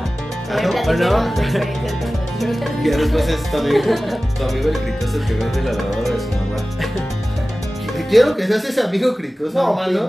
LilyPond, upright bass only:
\new Staff \with { instrumentName = "Upright bass" } { \clef bass \time 4/4 \key bes \mixolydian \tempo 4 = 115 bes,,4. bes,,4 c,4. | bes,,4. bes,,4 r16 bes,,4~ bes,,16 | aes,,4. aes,,4 bes,,4. | aes,,4. aes,,4 r16 aes,,4~ aes,,16 | }